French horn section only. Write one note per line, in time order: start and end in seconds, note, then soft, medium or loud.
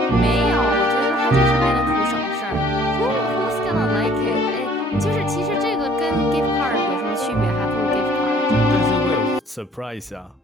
0.11 2.36 A#3 medium
0.11 1.31 G4 medium
1.31 2.36 D#4 medium
2.53 4.64 A3 soft
2.53 7.30 D4 soft
4.93 7.29 A#3 soft
7.33 9.39 C4 soft
7.33 9.39 F#4 medium